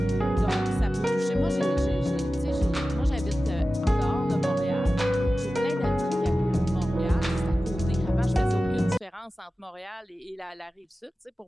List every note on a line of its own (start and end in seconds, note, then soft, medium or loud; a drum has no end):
0.00 0.30 G#1 medium
0.00 1.61 C#3 medium
0.00 0.19 F#3 medium
0.00 0.19 B3 medium
0.00 6.08 B3 medium
0.00 0.20 C#4 medium
0.00 1.59 F#4 medium
0.00 0.20 A#4 loud
0.00 0.25 A#4 medium
0.09 closed hi-hat soft
0.09 shaker soft
0.20 1.31 F#3 medium
0.20 1.32 B3 medium
0.20 1.32 C#4 medium
0.20 0.51 G#4 medium
0.25 1.33 B4 medium
0.37 1.01 G#1 medium
0.37 kick loud
0.37 low conga medium
0.37 shaker medium
0.48 1.07 F#4 medium
0.48 clap medium
0.48 closed hi-hat medium
0.48 shaker medium
0.66 closed hi-hat soft
0.66 shaker soft
0.79 kick loud
0.94 closed hi-hat soft
0.94 shaker medium
1.04 1.58 A#4 loud
1.04 closed hi-hat medium
1.04 shaker medium
1.22 closed hi-hat soft
1.22 shaker soft
1.34 1.45 F#1 medium
1.34 1.51 F#3 medium
1.34 1.51 B3 medium
1.34 1.51 C#4 medium
1.34 1.51 C#5 medium
1.50 shaker medium
1.61 6.08 C#3 medium
1.61 2.43 E3 medium
1.61 3.85 E3 medium
1.61 2.44 C#4 medium
1.61 2.44 D#4 medium
1.61 3.85 D#4 medium
1.61 2.14 C#5 loud
1.61 closed hi-hat medium
1.61 shaker soft
1.65 2.45 B4 loud
1.77 1.87 C#2 medium
1.77 closed hi-hat soft
1.77 shaker soft
1.91 2.04 B1 medium
1.91 kick medium
2.04 2.54 C#2 medium
2.04 closed hi-hat soft
2.04 low conga medium
2.04 shaker medium
2.19 closed hi-hat medium
2.19 shaker soft
2.34 closed hi-hat soft
2.34 shaker soft
2.45 3.55 E3 medium
2.45 3.55 C#4 medium
2.45 3.56 D#4 medium
2.45 3.57 C#5 medium
2.62 3.30 C#2 medium
2.62 kick medium
2.62 low conga medium
2.62 shaker medium
2.75 clap medium
2.75 closed hi-hat medium
2.75 shaker medium
2.90 closed hi-hat soft
2.90 shaker soft
3.03 kick loud
3.18 closed hi-hat soft
3.18 shaker medium
3.30 3.44 B1 medium
3.30 closed hi-hat medium
3.30 shaker medium
3.44 3.60 C#2 medium
3.44 closed hi-hat soft
3.44 shaker soft
3.58 3.70 G#1 medium
3.58 3.75 E3 medium
3.58 3.75 C#4 medium
3.58 3.75 D#4 medium
3.58 3.76 D#5 medium
3.58 kick medium
3.74 shaker medium
3.85 4.08 G#1 medium
3.85 4.67 F#3 medium
3.85 4.68 B3 medium
3.85 4.68 C#4 medium
3.85 6.09 F#4 medium
3.85 4.45 G#4 medium
3.85 4.69 A#4 loud
3.85 kick loud
3.85 closed hi-hat medium
3.85 shaker medium
4.02 closed hi-hat soft
4.02 shaker soft
4.15 4.29 F#1 medium
4.29 4.79 G#1 medium
4.29 closed hi-hat soft
4.29 low conga medium
4.29 shaker medium
4.43 5.01 C#5 medium
4.43 closed hi-hat medium
4.43 shaker soft
4.57 closed hi-hat soft
4.57 shaker soft
4.69 5.79 F#3 medium
4.69 5.80 B3 medium
4.69 5.80 C#4 medium
4.69 5.81 B4 medium
4.85 5.49 G#1 medium
4.85 kick loud
4.85 low conga medium
4.85 shaker medium
4.99 5.57 B4 loud
4.99 clap medium
4.99 closed hi-hat medium
4.99 shaker medium
5.14 closed hi-hat soft
5.14 shaker soft
5.27 kick loud
5.42 closed hi-hat soft
5.42 shaker medium
5.56 5.75 A#4 medium
5.56 closed hi-hat medium
5.56 shaker medium
5.70 closed hi-hat soft
5.70 shaker soft
5.77 5.84 A#4 medium
5.82 5.94 F#1 medium
5.82 5.99 F#3 medium
5.82 6.00 B3 medium
5.82 6.00 C#4 medium
5.82 7.48 G#4 medium
5.82 6.00 C#5 medium
5.99 shaker medium
6.10 8.34 E3 medium
6.10 6.92 F#3 medium
6.10 8.34 G#3 medium
6.10 6.92 D#4 medium
6.10 6.93 E4 medium
6.10 8.98 F#4 medium
6.10 6.93 G#4 loud
6.10 8.34 D#5 medium
6.10 closed hi-hat medium
6.10 shaker soft
6.25 6.36 E1 medium
6.25 closed hi-hat soft
6.25 shaker soft
6.39 6.55 B1 medium
6.53 7.03 E1 medium
6.53 closed hi-hat soft
6.53 low conga medium
6.53 shaker medium
6.67 closed hi-hat medium
6.67 shaker soft
6.82 closed hi-hat soft
6.82 shaker soft
6.93 8.03 F#3 medium
6.93 8.04 D#4 medium
6.93 8.05 E4 medium
6.93 8.05 B4 medium
7.09 7.74 E1 medium
7.09 kick loud
7.09 low conga medium
7.09 shaker medium
7.23 clap medium
7.23 closed hi-hat medium
7.23 shaker medium
7.38 closed hi-hat soft
7.38 shaker soft
7.51 kick medium
7.66 closed hi-hat soft
7.66 shaker medium
7.78 7.99 E1 medium
7.78 closed hi-hat medium
7.78 shaker medium
7.94 closed hi-hat soft
7.94 shaker soft
8.07 8.28 B1 medium
8.07 8.24 F#3 medium
8.07 8.24 D#4 medium
8.07 8.24 E4 medium
8.07 8.24 C#5 medium
8.23 shaker medium
8.34 8.56 G#1 medium
8.34 8.98 C#3 medium
8.34 8.98 F#3 medium
8.34 8.98 B3 medium
8.34 8.98 C#4 medium
8.34 8.94 F#4 medium
8.34 8.98 A#4 loud
8.34 kick loud
8.34 closed hi-hat medium
8.34 shaker medium
8.51 closed hi-hat soft
8.51 shaker soft
8.64 8.78 F#1 medium
8.78 8.98 G#1 medium
8.78 closed hi-hat soft
8.78 low conga medium
8.78 shaker medium
8.92 8.98 B4 loud
8.92 closed hi-hat medium
8.92 shaker medium